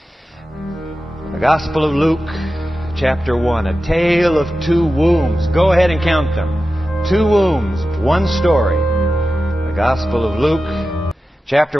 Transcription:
0.28 D#1 D#2
0.51 G3
0.72 D#4 A#4
0.94 A#2
1.17 G3
1.38 A#2
1.60 D#4 A#4
1.82 G3
2.05 A#2
2.26 G3
2.48 D#4 A#4
2.69 A#2
2.91 G3
3.13 A#2
3.33 D#4 A#4
3.55 G3
3.78 D#1 D#2
4.00 G#3
4.21 D#4 C5
4.43 D#3
4.64 G#3
4.86 D#3
5.08 D#4 C5
5.29 G#3
5.50 D#3
5.73 G#3
5.95 D#4 C5
6.18 D#3
6.40 G#3
6.63 D#3
6.86 D#4 C5
7.09 G#3
7.32 D#1 D#2 A#4
7.54 G3
7.76 D#4 A#4
7.98 A#2
8.19 G3 C5
8.41 A#2
8.62 D#4 A#4
8.84 G3
9.07 A#2 A#4
9.28 G3
9.51 D#4 A#4
9.74 A#2
9.96 G3 D#5
10.18 A#2
10.40 D#4 A#4
10.62 G3
10.83 F1 F2 D5
11.04 G#3

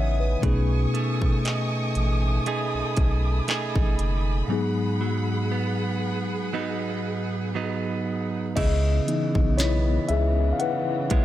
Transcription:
Already playing: A1 C#3 E3 B3 C#4 D#4 E4 G#4 B4 C#5 D#5 E5 F#5 G#5 D#6
0.20 B4
0.41 B1 B2 A3 C#4 D#4 C#6 D#6, kick, closed hi-hat
0.45 G#4
0.94 A3, closed hi-hat
1.22 kick
1.45 D#4, clap, closed hi-hat
1.95 A1, closed hi-hat
2.46 A3 D#4 G#4 B5, closed hi-hat
2.74 B1
2.97 B1, kick, closed hi-hat
3.48 A3 D#4 G#4, clap, closed hi-hat
3.76 A1, kick
3.99 F#1, closed hi-hat
4.48 G#2 F#3 B3 D#4 G#4 F#5
4.52 G#4
5.01 F#3
5.52 B3
6.53 F#3 B3 D#4
7.55 F#3 B3 D#4
8.56 C#2 C#3 E3 B3 E4 G#4 D#5, kick, closed hi-hat, crash
9.07 E3 B3 D#4, closed hi-hat
9.35 B1, kick
9.58 B3 E4 C#5, snare, closed hi-hat
10.09 C#2 G#4 E5, closed hi-hat
10.53 F5
10.59 C#4 B4 F#5, closed hi-hat
11.10 B1 G#3 B3 E4, kick, closed hi-hat

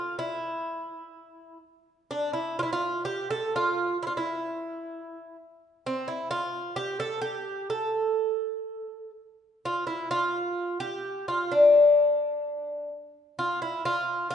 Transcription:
Already playing: F4
0.19 E4
2.11 D4
2.33 E4
2.59 E4 F4
2.73 F4
3.05 G4
3.31 A4
3.56 F4
4.03 E4
4.07 F4
4.17 E4
5.86 C4
6.08 E4
6.31 F4
6.76 G4
7.00 A4
7.22 G4
7.70 A4
9.65 F4
9.87 E4
10.11 F4
10.80 G4
11.28 F4
11.52 D4
13.39 F4
13.62 E4
13.85 F4
14.30 G4

